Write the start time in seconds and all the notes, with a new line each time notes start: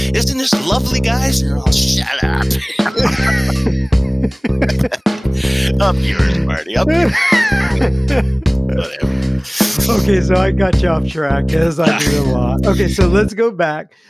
Already playing: C2
0.15 closed hi-hat
0.53 snare, closed hi-hat
0.72 C2
0.90 C2, closed hi-hat
1.29 closed hi-hat
1.66 C2, kick, closed hi-hat
2.04 closed hi-hat
2.22 C2
2.42 closed hi-hat
2.79 snare, closed hi-hat
2.99 C2
3.17 C2, closed hi-hat
3.55 closed hi-hat
3.92 C2, kick, closed hi-hat
4.31 closed hi-hat
4.49 C2
4.69 closed hi-hat
5.06 snare, closed hi-hat
5.25 C2
5.44 C2, closed hi-hat
5.82 closed hi-hat
6.19 C2, kick, closed hi-hat
6.57 closed hi-hat
6.76 C2
6.94 closed hi-hat
7.32 snare, closed hi-hat
7.52 C2
7.70 C2, closed hi-hat
8.08 closed hi-hat
8.46 C2, kick, closed hi-hat
8.84 closed hi-hat
9.03 C2
9.22 closed hi-hat
9.61 snare, closed hi-hat
9.78 C2
9.98 C2, closed hi-hat
10.35 closed hi-hat
10.73 C2, kick, closed hi-hat
11.11 closed hi-hat
11.30 C2
11.49 closed hi-hat
11.87 snare, closed hi-hat
12.07 C2
12.25 C2, closed hi-hat
12.63 closed hi-hat
13.01 C2, kick, closed hi-hat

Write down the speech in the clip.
Isn't this lovely, guys? And they're all, shut up. up yours, Marty. Up yours. Whatever. Okay, so I got you off track as I do a lot. Okay, so let's go back.